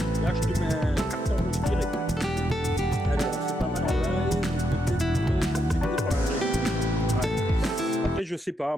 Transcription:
0.00 0.52 A1 loud
0.00 1.35 C3 medium
0.00 1.34 A3 medium
0.00 0.96 C4 medium
0.00 0.98 E4 medium
0.00 0.98 G4 medium
0.00 0.99 A4 medium
0.00 1.36 A4 loud
0.00 0.96 B4 medium
0.00 1.35 B4 medium
0.15 shaker soft
0.27 low conga medium
0.42 mid tom medium
0.42 high bongo medium
0.42 shaker medium
0.54 0.68 G1 medium
0.54 shaker soft
0.69 high conga medium
0.69 low conga medium
0.69 shaker soft
0.82 0.95 E2 medium
0.82 kick loud
0.82 mid tom medium
0.96 1.08 C2 medium
0.96 1.36 C4 medium
0.96 1.37 E4 medium
0.96 1.37 G4 medium
0.96 1.38 A4 medium
0.96 snare medium
0.96 high bongo medium
0.96 shaker medium
1.10 shaker medium
1.26 kick medium
1.26 shaker soft
1.38 1.62 E1 medium
1.38 6.07 E3 medium
1.38 6.07 G3 medium
1.38 6.07 D4 medium
1.38 6.06 F#5 medium
1.38 high bongo soft
1.38 high conga medium
1.53 shaker medium
1.63 1.79 E1 loud
1.63 3.15 D4 medium
1.63 3.17 G4 medium
1.63 3.16 F#5 medium
1.63 kick loud
1.63 shaker medium
1.69 3.18 B4 medium
1.82 shaker soft
1.93 high bongo medium
2.09 2.74 E1 loud
2.09 high conga medium
2.09 shaker medium
2.17 2.22 A4 medium
2.21 2.51 G4 loud
2.21 snare medium
2.21 shaker medium
2.37 high bongo medium
2.37 shaker soft
2.50 2.79 A4 loud
2.50 low conga medium
2.64 mid tom medium
2.64 shaker medium
2.77 2.90 E1 medium
2.77 3.85 G4 medium
2.77 shaker soft
2.92 mid tom medium
2.92 high bongo medium
2.92 high conga medium
2.92 low conga medium
2.92 shaker soft
3.05 3.18 E1 medium
3.05 kick loud
3.17 3.83 D4 medium
3.17 3.85 F#5 medium
3.17 snare medium
3.17 shaker medium
3.21 3.86 G4 medium
3.21 3.87 A4 medium
3.33 high bongo soft
3.33 shaker soft
3.48 shaker soft
3.61 3.73 B1 loud
3.61 high conga medium
3.76 4.28 E1 medium
3.76 shaker medium
3.85 5.37 D4 medium
3.85 5.38 F#4 medium
3.85 kick loud
3.85 high bongo medium
3.85 shaker soft
3.89 5.39 G3 medium
3.89 4.69 F#4 medium
3.89 5.40 B4 medium
4.04 shaker soft
4.31 5.27 E1 medium
4.31 high bongo soft
4.31 high conga medium
4.31 shaker medium
4.44 snare medium
4.44 shaker medium
4.59 shaker soft
4.72 low conga medium
4.87 mid tom medium
4.87 high bongo medium
4.87 shaker medium
5.00 5.79 E4 medium
5.00 shaker medium
5.15 high conga medium
5.15 low conga medium
5.15 shaker soft
5.27 5.70 D2 medium
5.27 kick loud
5.27 mid tom medium
5.27 high bongo medium
5.42 snare medium
5.42 shaker medium
5.55 cross-stick medium
5.55 shaker soft
5.70 5.81 E2 loud
5.70 kick medium
5.70 cross-stick medium
5.70 shaker soft
5.81 5.92 D4 medium
5.81 5.93 F#4 medium
5.81 5.93 G4 medium
5.81 5.94 B4 medium
5.81 high bongo medium
5.81 high conga medium
5.98 cross-stick medium
5.98 mid tom medium
5.98 shaker medium
6.08 6.23 A1 loud
6.08 8.19 C3 medium
6.08 8.19 A3 medium
6.08 7.60 C4 medium
6.08 7.61 E4 medium
6.08 8.19 G4 loud
6.08 7.62 G4 medium
6.08 8.19 B4 medium
6.08 kick loud
6.08 downlifter medium
6.08 shaker medium
6.14 7.63 B4 medium
6.26 shaker soft
6.41 7.23 G4 medium
6.54 7.19 A1 loud
6.54 shaker medium
6.66 snare medium
6.66 shaker medium
6.82 shaker soft
7.09 mid tom medium
7.09 shaker medium
7.22 7.35 A1 medium
7.22 7.80 A4 loud
7.22 shaker medium
7.37 mid tom medium
7.37 shaker soft
7.49 7.62 A1 medium
7.49 kick loud
7.62 8.19 C4 medium
7.62 8.19 E4 medium
7.62 snare medium
7.62 shaker medium
7.66 8.19 G4 medium
7.66 8.19 A4 medium
7.78 8.19 E4 medium
7.78 shaker medium
7.93 shaker soft
8.05 8.18 E1 loud

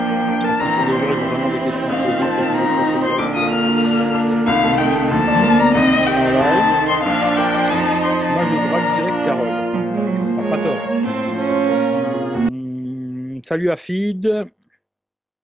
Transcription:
0.00 0.57 A#1 medium
0.00 0.56 F3 medium
0.00 0.56 A#3 medium
0.00 0.28 D4 medium
0.00 0.44 A#4 medium
0.00 0.46 G5 loud
0.11 0.38 A#3 medium
0.28 0.54 D4 medium
0.44 0.61 A#4 medium
0.44 0.61 A5 loud
0.60 1.87 A#1 medium
0.60 1.92 E3 medium
0.60 3.15 C4 medium
0.60 0.92 A#5 loud
0.77 1.03 G4 medium
0.92 1.19 C5 medium
0.92 1.56 C6 loud
1.09 1.36 G4 medium
1.26 1.52 E4 medium
1.43 1.68 C4 medium
1.58 1.84 E4 medium
1.74 1.90 C5 medium
1.89 3.15 A1 medium
1.89 3.19 D#3 medium
1.89 2.23 F5 loud
2.06 2.32 F4 medium
2.22 2.49 C5 medium
2.22 2.56 A5 loud
2.39 2.65 F4 medium
2.54 2.81 D#4 medium
2.54 3.03 A#5 loud
2.70 2.96 C4 medium
2.86 3.13 D#4 medium
3.02 3.19 C5 medium
3.02 3.18 C6 loud
3.19 4.44 A#1 medium
3.19 4.45 D3 medium
3.19 4.49 A#3 medium
3.19 3.25 D6 loud
3.35 3.61 F4 medium
3.35 3.50 D#6 loud
3.51 3.77 A#4 medium
3.51 4.14 F6 loud
3.68 3.93 F4 medium
3.84 4.09 D4 medium
3.99 4.25 A#3 medium
4.15 4.41 D4 medium
4.32 4.48 A#4 medium
4.46 5.10 C2 medium
4.46 5.13 D#3 medium
4.46 5.13 A3 medium
4.46 4.80 F5 loud
4.64 4.89 A4 medium
4.78 5.05 D#4 medium
4.78 5.10 G5 loud
4.95 5.11 A4 medium
5.10 5.74 D2 medium
5.10 5.75 F3 medium
5.10 5.77 A#3 medium
5.10 5.61 A5 loud
5.27 5.53 D5 medium
5.43 5.69 A#4 medium
5.59 5.76 D5 medium
5.59 5.74 A#5 loud
5.74 6.38 C2 medium
5.74 7.02 D#3 medium
5.74 7.05 C4 medium
5.74 6.08 D#5 loud
5.92 6.18 D#5 medium
6.07 6.34 G4 medium
6.07 6.39 G5 loud
6.25 6.41 D#5 medium
6.40 7.03 C2 medium
6.40 6.88 A5 loud
6.57 6.83 D#5 medium
6.73 6.99 A4 medium
6.89 7.05 D#5 medium
6.89 7.03 C6 loud
7.03 7.70 A#1 medium
7.03 9.49 F3 medium
7.03 7.73 D4 medium
7.03 7.38 F5 loud
7.22 7.48 D5 medium
7.37 7.65 A#4 medium
7.37 7.71 G5 loud
7.54 7.71 D5 medium
7.70 8.37 F2 medium
7.70 8.39 D#4 medium
7.70 8.03 A5 loud
7.88 8.15 D#5 medium
8.03 8.32 C5 medium
8.03 8.21 C6 loud
8.22 8.39 D#5 medium
8.22 8.40 A5 medium
8.39 9.71 A#2 medium
8.39 8.99 D4 medium
8.39 9.40 A#5 loud
8.57 8.84 D5 medium
8.75 9.01 A#4 medium
8.91 9.17 D5 medium
9.07 9.38 D4 medium
9.07 9.34 F4 medium
9.24 9.51 A#3 medium
9.40 9.73 F4 medium
9.40 9.68 F4 medium
9.58 9.74 A#4 medium
9.74 11.02 A#2 medium
9.74 9.80 F3 medium
9.74 10.41 C5 medium
9.92 10.08 G#3 medium
9.97 10.32 C#5 medium
10.07 10.26 F#3 medium
10.19 10.53 F3 soft
10.24 10.39 A#3 medium
10.39 10.87 G#3 medium
10.39 11.04 A#4 medium
10.39 11.01 C#5 medium
10.39 10.75 C#5 soft
10.62 10.97 F4 soft
10.84 11.05 C#5 soft
10.89 11.06 A#3 medium
11.04 11.68 A2 medium
11.04 11.36 C4 medium
11.04 11.71 A4 medium
11.04 11.68 C5 medium
11.27 11.61 F3 soft
11.36 12.00 C#4 medium
11.49 11.68 F4 soft
11.49 11.68 C5 medium
11.69 12.32 A#2 medium
11.69 12.34 F4 medium
11.69 12.01 A#4 medium
11.92 12.26 A#3 medium
12.03 12.36 G#4 medium
12.14 12.32 F4 soft
12.14 12.33 A#4 soft
12.34 12.49 D#2 medium
12.34 12.49 A#3 medium
12.34 12.49 F#4 medium

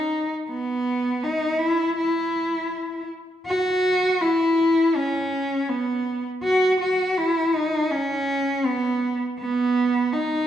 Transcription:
0.00 0.32 D#4 medium
0.50 1.26 B3 medium
1.24 1.61 D#4 medium
1.60 1.97 E4 medium
1.97 3.05 E4 medium
3.46 4.23 F#4 loud
4.21 4.97 E4 medium
4.96 5.70 C#4 medium
5.69 6.25 B3 medium
6.44 6.78 F#4 medium
6.81 7.19 F#4 medium
7.18 7.56 E4 medium
7.54 7.93 D#4 medium
7.92 8.68 C#4 medium
8.66 9.21 B3 medium
9.40 10.15 B3 medium
10.13 10.47 D#4 medium

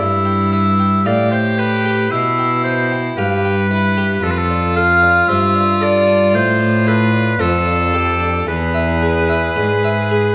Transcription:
0.00 1.02 G2 soft
0.00 1.07 G2 medium
0.00 1.04 E4 medium
0.00 0.52 E5 medium
0.25 0.54 G5 soft
0.52 0.81 B4 soft
0.52 1.08 E5 loud
0.80 1.07 G5 medium
1.06 2.12 A2 medium
1.06 2.08 A2 medium
1.06 2.10 G4 medium
1.06 1.31 D5 medium
1.06 1.33 F5 soft
1.31 1.60 C5 medium
1.31 1.60 G5 medium
1.58 2.13 B4 medium
1.58 1.87 B4 medium
1.85 2.13 G4 medium
2.11 3.14 B2 medium
2.11 3.16 B2 medium
2.11 3.19 E4 medium
2.11 2.63 E5 loud
2.38 2.66 G5 medium
2.64 2.93 B4 medium
2.64 2.98 C5 loud
2.92 3.19 G5 medium
3.17 4.21 G2 medium
3.17 4.20 G2 medium
3.17 3.70 G4 medium
3.17 4.25 B4 medium
3.17 3.44 F5 medium
3.45 3.72 G5 medium
3.70 4.21 E4 medium
3.70 3.99 B4 medium
3.97 4.24 G4 medium
4.22 5.26 F2 medium
4.22 5.25 F2 medium
4.22 7.35 F4 loud
4.22 4.32 A4 loud
4.31 4.39 B4 medium
4.37 4.75 A4 medium
4.50 4.78 D5 medium
4.76 5.04 A4 soft
4.76 5.30 F5 loud
5.03 5.30 D5 medium
5.29 6.35 G2 medium
5.29 6.30 G2 medium
5.29 5.55 C5 soft
5.29 5.83 E5 loud
5.56 5.83 D5 medium
5.81 6.09 A4 medium
5.81 6.34 D5 loud
6.08 6.35 D4 medium
6.34 7.36 A2 medium
6.34 7.39 A2 medium
6.34 6.88 C5 loud
6.61 6.88 D5 medium
6.87 7.15 A4 medium
6.87 7.42 B4 medium
7.12 7.41 D5 soft
7.39 8.43 F2 medium
7.39 8.46 F2 medium
7.39 7.95 F4 medium
7.39 8.47 A4 loud
7.39 7.66 C5 medium
7.66 7.94 D5 medium
7.93 8.48 G4 medium
7.93 8.22 A4 medium
8.20 8.47 D4 medium
8.47 9.52 E2 medium
8.47 9.54 E2 medium
8.47 10.35 G#4 medium
8.47 10.35 B4 medium
8.74 9.03 E5 soft
9.02 9.31 G#4 soft
9.29 9.58 E5 medium
9.56 10.35 G#2 medium
9.56 9.84 D5 soft
9.84 10.12 E5 medium
10.11 10.35 G#4 soft

